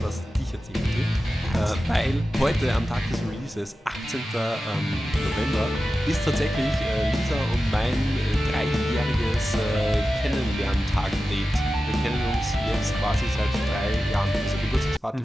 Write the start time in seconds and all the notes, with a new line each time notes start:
0.35 kick, crash
0.75 E1 E2, snare, crash
0.84 A1 A2, kick
1.15 E1 E2, kick, crash
1.25 E1 E2
1.45 E1 E2
1.55 snare, crash
1.76 E1 E2
1.85 E1 E2
1.94 A1 A2, kick, crash
2.04 A1 A2
2.34 D2 D3, snare, crash
2.54 A1 A2, kick
2.75 A1 A2, kick, crash
2.94 G1 G2
3.05 A1 A2
3.14 snare, crash
3.95 A2
4.04 D3
4.15 B2
4.25 A2
4.54 D3
4.74 A2, high tom
4.93 C3, floor tom
5.05 D3
5.13 D2 D3 A3 D4 A4, kick, crash
5.32 D2 A4
5.53 D2, snare, crash
5.75 F#1 D3 A3 D4 B4
5.94 G1 G2 D3, kick, crash
5.98 G3
6.14 G1 D5, kick
6.24 snare
6.34 G1 D5, snare, crash
6.55 G1 G2 D3 G3 E5
6.74 C2 C3 G3 C4, kick, crash
6.96 C2
7.14 C2, snare, crash
7.34 A1 C3 G3 C4
7.53 G1 G2 D3, kick, crash
7.58 G3
7.74 G1, kick
7.84 snare
7.93 G1, snare, crash
8.14 G2 D3 G3
8.33 D2 D3 A3 A4, kick, crash
8.38 D4
8.55 D2 A4
8.74 D2, snare, crash
8.94 D2 A3 D4 B4
8.98 D3
9.13 G1 G2 D3 G3 B4, kick, crash
9.34 G1 D5, kick
9.44 snare
9.54 G1 D5, snare, crash
9.74 G1 G2 D3 G3 E5
9.94 C2 C3 G3 C4, kick, crash
10.14 C2
10.33 C2, snare, crash
10.53 C2 C3 G3 C4
10.73 G1 G2 D3 G3, kick, crash
10.93 G1, kick
11.04 snare
11.13 G1, snare, crash
11.33 G2 D3 G3
11.53 D2 D3 A3 F#5, kick, crash
11.58 D4
11.74 D2 A5
11.94 D2, snare, crash
12.14 F#1 D3 A3 D4 F#5
12.33 G1 G2 D3 G5, kick, crash
12.37 G3
12.54 G1 E5, kick
12.65 snare
12.73 G1 D5, snare, crash
12.94 G1 G2 D3 G3 D5
13.14 C2 C3 G3 C5, kick, crash
13.18 C4
13.34 C2 C5
13.54 C2 D5, snare, crash
13.75 C2 C3 G3 C4
13.93 G1 G2 D3 G3, kick, crash
14.14 G1, kick
14.25 snare
14.35 G1, snare, crash
14.55 D3 G3
14.59 G2
14.74 D2 D3 A3 A4, kick, crash
14.78 D4